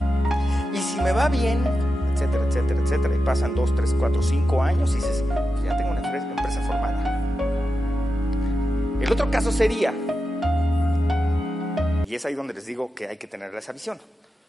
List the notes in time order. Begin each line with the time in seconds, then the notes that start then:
Already playing: C#2 F#3 G#3 C#4 F4 G#4 F5
0.25 A#5
0.31 G#5
0.98 C#2 F5
1.66 D#5
2.01 C#2
2.33 C#5
3.55 C#2
4.22 D#2
4.89 G#1
5.03 G#1 F#3 A#3 C#4 D#4 C#5
5.30 F5
5.36 D#5
5.70 F5
6.04 F#5
6.38 G#1 G#5
6.71 F5
7.05 F#5
7.39 G#1 C#5
7.74 G#4
8.94 G#1
10.09 D#5
10.42 D#2 F3 G#3 D#4 F5
11.10 F#5
11.77 D#2 D#5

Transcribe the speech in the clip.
Y si me va bien, etcétera, etcétera, etcétera, y pasan dos, tres, cuatro, cinco años, y dices, pues ya tengo una empresa formada. El otro caso sería, y es ahí donde les digo que hay que tener esa visión.